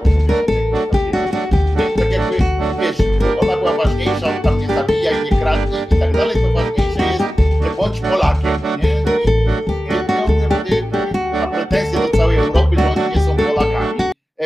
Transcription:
0.05 D2 A4, kick
0.18 snare
0.28 F#3 A3 D4 F#4 A#4, snare
0.48 A1 A4, snare
0.71 F#3 A3 D4 F#4, snare
0.92 D2 G4, kick
1.13 F#3 A3 D4 F#4, snare
1.25 snare
1.32 F#3 A3 D4 F#4, snare
1.51 D2 G4, kick
1.66 snare
1.74 F#3 A3 D4 F#4, snare
1.79 A4
1.88 snare
1.95 A1 A4, snare
2.09 snare
2.16 F#3 A3 D4 F#4
2.21 snare
2.31 snare
2.38 D2 F#4, kick
2.59 F#3 A3 D4 F#4, snare
2.71 snare
2.77 F#3 A3 D4 F#4, snare
2.99 G1 A4, kick
3.11 snare
3.20 G3 A#3 D4 G4 A#4, snare
3.42 D2 A4, snare
3.63 G3 A#3 D4 G4, snare
3.84 G1 G4, kick
4.05 G3 A#3 D4 F#4 G4, snare
4.16 snare
4.24 G3 A#3 D4 F#4 G4, snare
4.44 G1 A4, kick
4.57 snare
4.67 G3 A#3 D4 G4, snare
4.88 D2 A4, snare
5.10 G3 A#3 D4 G4, snare
5.31 G1 G4, kick
5.51 G3 A#3 D4 G4, snare
5.65 snare
5.71 G3 A#3 D4 G4, snare
5.91 D#2 A4, kick
6.13 G3 A#3 D#4 G4 A#4
6.34 A#1 A4, snare
6.55 G3 A#3 D#4 G4, snare
6.77 D#2 G4, kick
6.95 G3 A#3 F#4 G4
7.00 D#4 G4, snare
7.10 snare
7.18 G3 A#3 D#4 G4, snare
7.38 D2 A4, kick
7.50 snare
7.60 F#3 A3 D4 F#4, snare
7.71 snare
7.80 A1, snare
7.92 snare
8.01 F#3 A3 D4 F#4, snare
8.23 D2, kick
8.33 snare
8.43 F#3 A3 D4 F#4, snare
8.53 snare
8.62 F#3 A3 D4 F#4
8.82 D2 A4
9.04 F#3 A3 D4 F#4 A#4
9.25 A1 A4
9.46 F#3 A3 D4 F#4
9.67 D2 G4
9.88 F#3 A3 D4 F#4
10.07 F#3 A3 D4 F#4
10.27 D2 A4
10.49 F#3 A3 D4 F#4 G4
10.69 A1 A4
10.91 F#3 A3 D4 F#4 G4
11.11 D2 F#4
11.31 F#3 A3 D4 F#4
11.50 F#3 A3 D4 F#4
11.71 D2 A4
11.92 F#3 A3 D4 F#4 A#4
12.13 A1 A4
12.35 F#3 A3 D4 F#4
12.55 D2 G4
12.75 F#3 A3 D4 F#4
12.95 F#3 A3 D4 F#4
13.15 D2 G4
13.36 F#3 A3 D4 F#4 A4
13.56 A1 A4
13.78 F#3 A3 D4 F#4
13.98 D2 F#4

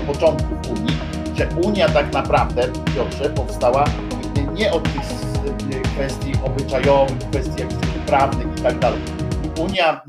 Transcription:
Already playing: F#3 A#3 D#4
0.02 D#2 D#3
0.14 D#2 F#3, closed hi-hat
0.26 D#2 A#2, closed hi-hat
0.39 D#2, kick, closed hi-hat
0.51 D#2 D#3
0.64 A#1 D#3, closed hi-hat
0.76 D#2 D#3, closed hi-hat
0.88 D#2 D#3, kick, snare, closed hi-hat
1.01 D#2 D#4
1.13 D#2 F#3, closed hi-hat
1.26 D#2 D#3, closed hi-hat
1.38 D#2 D#3, kick, closed hi-hat
1.50 D#2 D#3, closed hi-hat
1.63 A#1 D#3, closed hi-hat
1.75 D#2 A#2, closed hi-hat
1.88 D#2 D#3, kick, snare, closed hi-hat
2.00 D#2 D#3
2.12 D#2 F#3, closed hi-hat
2.25 D#2 A#2, kick, closed hi-hat
2.37 D#2, kick, closed hi-hat
2.50 D#2 D#3, closed hi-hat
2.62 A#1 D#3, closed hi-hat
2.75 D#2 D#3, closed hi-hat
2.87 D#2 D#3, kick, snare, closed hi-hat
2.99 D#2 D#4
3.12 D#2 F#3, closed hi-hat
3.24 A#1 D#3, closed hi-hat
3.36 G#1 G#3 B3, kick, closed hi-hat
3.49 G#1 G#3, closed hi-hat
3.61 G#1 G#3, closed hi-hat
3.74 G#1 D#3, closed hi-hat, high tom
3.86 G#1 A#3, kick, snare, closed hi-hat
3.99 G#1 G#3
4.11 G#1 B3, closed hi-hat
4.23 G#1 D#3, closed hi-hat
4.36 G#1 G#2, kick, closed hi-hat
4.48 G#1 G#3
4.60 D#2 G#3, closed hi-hat
4.73 G#1 G#3, closed hi-hat
4.85 G#1 A#3, kick, snare, closed hi-hat
4.98 G#1 G#4
5.10 G#1 B3, closed hi-hat
5.22 G#1 G#3, closed hi-hat, high tom
5.35 G#1 G#3, kick, closed hi-hat
5.47 G#1 G#3, closed hi-hat
5.59 G#2 G#3, closed hi-hat
5.72 G#1 D#3, closed hi-hat
5.84 G#1 A#3, kick, snare, closed hi-hat
5.97 G#1 G#3
6.09 G#1 B3, closed hi-hat
6.21 G#1 D#3, kick, closed hi-hat
6.34 G#1 G#2, kick, closed hi-hat
6.46 G#1 G#3, high tom
6.59 D#2 G#3, closed hi-hat
6.71 G#1 G#3, closed hi-hat
6.83 G#1 A#3, kick, snare, closed hi-hat
6.96 G#1 G#4
7.08 G#1 B3, closed hi-hat, high tom
7.21 G#1 G#3, closed hi-hat
7.33 D#2 D#3 F#3 A#3 D#4, kick, closed hi-hat
7.45 D#2 D#3, closed hi-hat
7.58 D#2 D#3, closed hi-hat
7.70 D#2 A#2, closed hi-hat, high tom
7.83 D#2 D#3, kick, snare, closed hi-hat
7.95 D#2 D#3
8.07 D#2 F#3, closed hi-hat
8.20 D#2 A#2, closed hi-hat
8.32 D#2, kick, closed hi-hat
8.45 D#2 D#3
8.57 A#1 D#3, closed hi-hat
8.69 D#2 D#3, closed hi-hat
8.82 D#2 D#3, kick, snare, closed hi-hat
8.94 D#2 D#4
9.07 D#2 F#3, closed hi-hat
9.19 D#2 D#3, closed hi-hat, high tom
9.31 D#2 D#3 C#4, kick, closed hi-hat
9.44 D#2 D#3, closed hi-hat
9.56 A#1 D#3, closed hi-hat
9.69 D#2 A#2, closed hi-hat

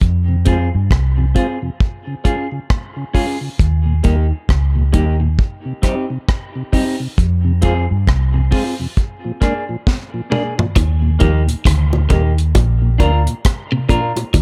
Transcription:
0.01 F2, kick, hi-hat pedal
0.28 F2 C3
0.45 G#3 C4 F4 G#4, kick, closed hi-hat
0.75 G2
0.91 C2, kick, cross-stick
1.18 F2 C3, muted clean electric guitar stroke
1.35 G#3 C4 F4 G#4, kick, closed hi-hat
1.62 F2 C3
1.80 kick
2.07 C#3
2.24 G#3 C#4 F4 G#4, kick, closed hi-hat
2.52 C#3
2.70 kick, cross-stick
2.96 C#3
3.13 G#3 C#4 F4 G#4, kick, open hi-hat
3.41 C#3
3.59 D#2, kick, hi-hat pedal
3.86 D#2 A#2
4.03 D#2 G3 A#3 D#4 G4, kick, closed hi-hat
4.49 C#2, kick, cross-stick
4.75 D#2 A#2
4.92 D#2 G3 A#3 D#4 G4, kick, closed hi-hat
5.20 D#2 A#2, muted clean electric guitar stroke
5.39 kick
5.65 C3
5.82 G3 C4 D#4 G4, kick, cross-stick, closed hi-hat
6.10 C3
6.29 kick, cross-stick
6.56 C3
6.72 G3 C4 D#4 G4, kick, open hi-hat
7.00 C3
7.18 F2, kick, hi-hat pedal
7.45 F2 C3
7.61 G#3 C4 F4 G#4, kick, closed hi-hat
7.91 G2
8.07 C2, kick, cross-stick
8.34 F2 C3, muted clean electric guitar stroke
8.51 G#3 C4 F4 G#4, kick, open hi-hat
8.80 F2 C3
8.97 kick, hi-hat pedal
9.25 A#2 F3
9.41 G#3 A#3 D4 G#4, kick, cross-stick, closed hi-hat
9.69 A#2 F3
9.87 kick, snare
10.14 A#2 F3
10.30 G#3 A#3 D4 G#4, mid tom
10.58 A#2 F3, muted clean electric guitar stroke, floor tom
10.76 D#2 D#3, kick, closed hi-hat, high bongo
11.02 D#2 A#2
11.19 D#2 F3 G3 A#3 D#4 G4, kick, closed hi-hat
11.47 D#2 A#2, closed hi-hat
11.65 D2 D#3, kick, cross-stick, closed hi-hat
11.93 D#2 A#2, high bongo
12.09 D#2 A#2 G3 A#3 D#4 G4, kick, closed hi-hat, low bongo
12.38 closed hi-hat
12.55 A#1, kick, closed hi-hat, high bongo
12.82 A#2
12.98 D2 F3 A#3 D4 F4 A#4, kick, closed hi-hat, high bongo
13.27 A#2, closed hi-hat
13.45 kick, cross-stick, closed hi-hat
13.72 A#2 C3
13.88 A#2 F3 A#3 D4 F4 A#4, kick, closed hi-hat, low bongo
14.16 A#2, closed hi-hat, high bongo
14.34 D#2 D#3, kick, closed hi-hat, high bongo

